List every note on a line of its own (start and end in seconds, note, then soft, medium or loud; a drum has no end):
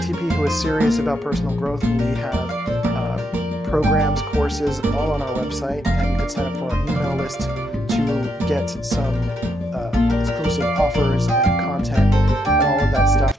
0.00 0.12 F2 loud
0.00 0.13 F3 medium
0.00 0.13 C#4 medium
0.00 0.13 F4 soft
0.00 0.13 A#4 medium
0.13 0.27 C#4 medium
0.13 0.27 F4 soft
0.13 0.29 A#4 medium
0.13 0.27 A#4 medium
0.13 0.29 C#5 medium
0.13 riq soft
0.30 0.64 F2 medium
0.30 0.63 F3 medium
0.30 0.46 C5 medium
0.30 0.46 F5 medium
0.30 riq soft
0.47 0.62 D#4 soft
0.47 0.63 F4 soft
0.47 0.63 A4 medium
0.47 0.62 C5 medium
0.47 0.62 D#5 medium
0.64 0.82 B1 medium
0.64 0.77 D#4 soft
0.64 0.77 F4 soft
0.64 0.77 A4 medium
0.64 0.80 A4 medium
0.64 0.80 C5 medium
0.64 riq soft
0.80 1.14 A#1 medium
0.80 1.13 A#3 medium
0.80 1.45 F4 medium
0.80 1.44 A#4 medium
0.80 riq medium
0.98 1.14 G#4 soft
0.98 1.14 A#4 soft
0.98 1.14 C#5 medium
0.98 riq soft
1.15 1.42 G#4 soft
1.15 1.42 A#4 soft
1.15 1.42 C#5 medium
1.31 1.54 A#1 medium
1.31 1.64 F3 medium
1.31 riq soft
1.48 1.64 G#4 soft
1.48 1.65 A#4 soft
1.48 1.65 C#5 soft
1.48 riq soft
1.65 1.76 A#1 medium
1.65 1.79 G#4 soft
1.65 1.79 A#4 soft
1.65 1.79 C#5 soft
1.80 2.15 A#1 medium
1.80 2.15 A#3 medium
1.80 1.97 F4 medium
1.80 1.97 A4 medium
1.80 riq soft
1.99 2.14 F4 soft
1.99 2.14 G4 medium
1.99 2.14 A#4 medium
1.99 2.15 A#4 soft
1.99 2.15 D5 medium
1.99 riq soft
2.15 2.42 F4 medium
2.15 2.31 G4 medium
2.15 2.43 A#4 medium
2.15 2.32 A#4 medium
2.15 2.43 D5 medium
2.32 2.55 F2 medium
2.32 2.66 F3 medium
2.32 2.48 A#4 medium
2.32 2.48 D5 medium
2.32 riq soft
2.49 2.66 F4 soft
2.49 2.67 A#4 soft
2.49 2.66 D5 medium
2.49 2.67 D5 soft
2.49 2.65 F5 medium
2.49 riq soft
2.66 2.78 A#1 medium
2.66 2.94 F4 soft
2.66 2.82 A4 medium
2.66 2.94 A#4 soft
2.66 2.83 C5 medium
2.66 2.95 D5 medium
2.83 3.17 A#1 medium
2.83 3.16 F3 medium
2.83 3.15 A#4 medium
2.83 3.14 D5 medium
2.83 riq medium
2.99 3.15 F4 soft
2.99 3.15 A#4 soft
2.99 3.16 D5 medium
3.16 3.43 F4 medium
3.16 3.33 G4 medium
3.16 3.43 A#4 soft
3.16 3.33 A#4 medium
3.16 3.44 D5 medium
3.32 3.55 F2 medium
3.32 3.65 F3 medium
3.32 3.68 A#4 medium
3.32 3.69 D5 medium
3.32 riq soft
3.51 3.66 F4 soft
3.51 3.66 A#4 soft
3.51 3.66 D5 medium
3.51 riq soft
3.67 3.78 A#1 medium
3.67 3.80 F4 medium
3.67 3.81 A#4 soft
3.67 3.81 D5 medium
3.82 4.17 G1 medium
3.82 4.16 G3 medium
3.82 3.99 D5 medium
3.82 3.99 G5 medium
3.82 riq medium
4.00 4.15 G4 medium
4.00 4.16 A4 soft
4.00 4.16 A#4 medium
4.00 4.15 D5 medium
4.00 riq soft
4.16 4.44 G4 soft
4.16 4.44 A4 medium
4.16 4.33 A#4 medium
4.16 4.44 A#4 medium
4.16 4.33 D5 medium
4.33 4.55 D2 medium
4.33 4.67 D3 medium
4.33 4.66 G4 medium
4.33 4.65 A#4 medium
4.33 riq soft
4.51 4.67 G4 soft
4.51 4.67 A4 soft
4.51 4.67 A#4 medium
4.51 riq soft
4.67 4.78 G1 medium
4.67 4.95 G4 soft
4.67 4.82 A4 medium
4.67 4.95 A4 soft
4.67 4.95 A#4 soft
4.67 4.83 C5 medium
4.83 5.18 G1 medium
4.83 5.18 D3 medium
4.83 4.90 A#4 medium
4.83 4.91 D5 medium
4.83 riq medium
4.91 4.97 A#4 soft
4.91 4.98 D5 medium
4.98 5.15 G4 soft
4.98 5.16 A4 soft
4.98 5.05 A#4 medium
4.98 5.16 A#4 medium
4.98 5.05 D5 medium
5.06 5.13 A#4 soft
5.06 5.12 D5 medium
5.14 5.45 G4 soft
5.14 5.45 A4 medium
5.14 5.20 A#4 soft
5.14 5.45 A#4 medium
5.14 5.19 D5 soft
5.19 5.27 A#4 soft
5.19 5.26 D5 soft
5.19 riq soft
5.27 5.34 A#4 soft
5.27 5.35 D5 medium
5.35 5.58 D2 medium
5.35 5.68 D3 medium
5.35 5.41 A#4 soft
5.35 5.42 D5 soft
5.35 riq soft
5.43 5.49 A#4 medium
5.43 5.48 D5 medium
5.49 5.67 G4 soft
5.49 5.67 A4 soft
5.49 5.58 A#4 medium
5.49 5.67 A#4 soft
5.49 5.58 D5 medium
5.68 5.81 G1 medium
5.68 5.82 G4 soft
5.68 5.82 A4 soft
5.68 5.83 A#4 soft
5.85 6.20 F1 medium
5.85 6.19 F3 medium
5.85 6.02 F5 medium
5.85 5.99 A#5 loud
5.85 riq medium
6.00 6.17 D4 soft
6.00 6.18 F4 soft
6.00 6.18 A#4 soft
6.00 6.19 D5 medium
6.00 6.17 F5 medium
6.04 riq soft
6.18 6.47 D4 soft
6.18 6.47 F4 soft
6.18 6.47 A#4 medium
6.18 6.25 D5 medium
6.18 6.23 F5 medium
6.35 6.60 F2 medium
6.35 6.70 F3 medium
6.35 6.69 A#4 medium
6.35 6.68 D5 medium
6.35 riq soft
6.54 6.69 D4 soft
6.54 6.70 F4 soft
6.54 6.70 A#4 soft
6.54 riq soft
6.69 6.83 F1 medium
6.69 6.85 D4 soft
6.69 6.85 F4 soft
6.69 6.85 A#4 soft
6.69 6.86 C5 medium
6.69 6.86 D#5 medium
6.87 7.22 F1 medium
6.87 7.21 F3 medium
6.87 6.95 C5 medium
6.87 6.95 F5 medium
6.87 riq soft
6.95 7.01 D5 medium
6.95 7.03 F5 medium
7.02 7.19 F4 soft
7.02 7.20 G4 soft
7.02 7.21 A4 medium
7.02 7.09 D5 medium
7.02 7.10 F5 medium
7.02 riq soft
7.10 7.17 D5 medium
7.10 7.17 F5 medium
7.18 7.48 F4 medium
7.18 7.49 G4 soft
7.18 7.49 A4 medium
7.18 7.24 D5 soft
7.18 7.23 F5 medium
7.24 7.32 D5 soft
7.24 7.32 F5 medium
7.33 7.40 D5 medium
7.33 7.40 F5 medium
7.39 7.61 C2 medium
7.39 7.72 C3 medium
7.39 7.46 D5 soft
7.39 7.48 F5 soft
7.39 riq soft
7.47 7.55 D5 medium
7.47 7.55 F5 medium
7.56 7.72 F4 soft
7.56 7.72 G4 soft
7.56 7.73 A4 soft
7.56 7.63 D5 medium
7.56 7.63 F5 medium
7.56 riq soft
7.73 7.85 A1 medium
7.73 7.86 F4 soft
7.73 7.87 G4 soft
7.73 7.87 A4 soft
7.89 8.24 A#1 medium
7.89 8.23 A#3 medium
7.89 8.06 F4 medium
7.89 8.06 A4 medium
7.89 riq medium
8.07 8.24 F4 medium
8.07 8.23 G4 medium
8.07 8.21 A#4 medium
8.07 8.24 A#4 soft
8.07 8.24 D5 medium
8.07 riq soft
8.23 8.52 F4 medium
8.23 8.40 G4 medium
8.23 8.39 A#4 medium
8.23 8.52 A#4 medium
8.23 8.52 D5 medium
8.40 8.63 F2 medium
8.40 8.74 F3 medium
8.40 8.73 A#4 medium
8.40 8.72 D5 medium
8.40 riq soft
8.58 8.74 F4 medium
8.58 8.74 A#4 soft
8.58 8.75 D5 soft
8.58 riq soft
8.75 8.86 A#1 medium
8.75 9.02 F4 soft
8.75 9.02 A#4 soft
8.75 9.03 D5 soft
8.91 9.25 A#1 medium
8.91 9.25 F3 medium
8.91 8.97 F4 medium
8.91 8.99 A#4 medium
8.91 riq medium
8.98 9.03 G4 soft
8.98 9.05 A#4 soft
9.04 9.12 G4 medium
9.04 9.13 A#4 soft
9.09 9.25 F4 soft
9.09 9.25 A#4 soft
9.09 9.26 D5 medium
9.13 9.21 G4 soft
9.13 9.21 A#4 soft
9.22 9.28 G4 soft
9.22 9.29 A#4 medium
9.26 9.53 F4 medium
9.26 9.35 G4 soft
9.26 9.53 A#4 soft
9.26 9.54 D5 medium
9.31 9.36 A#4 soft
9.36 9.43 G4 medium
9.36 9.43 A#4 medium
9.42 9.65 F2 medium
9.42 9.76 F3 medium
9.42 9.51 G4 soft
9.42 9.51 A#4 soft
9.42 riq soft
9.60 9.76 F4 soft
9.60 9.76 A#4 soft
9.60 9.77 D5 medium
9.76 9.88 A#1 medium
9.76 9.90 F4 soft
9.76 9.91 A#4 soft
9.76 9.91 D5 soft
9.93 10.26 A#1 medium
9.93 10.28 A#3 medium
9.93 10.10 F4 medium
9.93 10.09 A4 medium
10.10 10.26 F4 medium
10.10 10.27 G4 medium
10.10 10.26 A#4 medium
10.10 10.26 A#4 soft
10.10 10.26 D5 medium
10.27 10.54 F4 medium
10.27 10.44 G4 medium
10.27 10.43 A#4 medium
10.27 10.55 A#4 medium
10.27 10.55 D5 medium
10.44 10.67 F2 medium
10.44 10.78 F3 medium
10.44 10.60 A#4 medium
10.44 10.60 D5 medium
10.60 10.76 F4 medium
10.60 10.77 A#4 soft
10.60 10.77 D5 medium
10.60 10.76 D5 medium
10.60 10.75 F5 medium
10.76 10.90 A#1 medium
10.76 11.05 F4 soft
10.76 11.05 A#4 soft
10.76 10.94 D5 medium
10.76 11.05 D5 medium
10.76 10.93 F5 medium
10.94 11.28 A#1 loud
10.94 11.28 F3 medium
10.94 11.26 A#4 medium
10.94 11.26 D5 medium
11.10 11.27 F4 medium
11.10 11.28 A#4 medium
11.10 11.28 D5 medium
11.28 11.56 F4 medium
11.28 11.56 A#4 medium
11.28 11.56 D5 medium
11.28 11.44 D#5 medium
11.28 11.43 G5 medium
11.43 11.68 F2 loud
11.43 11.78 F3 medium
11.43 11.81 D5 medium
11.43 11.80 F5 medium
11.62 11.77 F4 medium
11.62 11.77 A#4 soft
11.62 11.78 D5 medium
11.78 11.90 A#1 medium
11.78 11.92 F4 medium
11.78 11.92 A#4 soft
11.78 11.93 D5 medium
11.94 12.30 G1 loud
11.94 12.29 G3 medium
11.94 12.11 G4 medium
11.94 12.12 A#4 medium
12.12 12.29 G4 medium
12.12 12.28 A4 medium
12.12 12.29 A4 medium
12.12 12.29 A#4 medium
12.12 12.27 C5 medium
12.28 12.57 G4 medium
12.28 12.45 A4 medium
12.28 12.57 A4 medium
12.28 12.57 A#4 medium
12.28 12.44 C5 medium
12.45 12.69 D2 medium
12.45 12.79 D3 medium
12.45 12.61 D5 medium
12.45 12.61 G5 loud
12.60 12.79 G4 medium
12.60 12.79 A4 soft
12.60 12.80 A#4 medium
12.60 12.77 F5 medium
12.60 12.79 A5 medium
12.78 12.92 G1 medium
12.78 13.07 G4 medium
12.78 13.07 A4 soft
12.78 13.07 A#4 medium
12.78 12.95 F5 medium
12.78 12.94 A5 medium
12.95 13.30 G1 medium
12.95 13.29 D3 medium
12.95 13.27 D5 medium
12.95 13.27 G5 medium
13.14 13.29 G4 medium
13.14 13.30 A4 soft
13.14 13.30 A#4 medium
13.28 13.31 A#5 loud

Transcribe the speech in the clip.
INTP who is serious about personal growth, we have um, programs, courses all on our website, and you can sign up for our email list to get some uh, exclusive offers and content and all of that stuff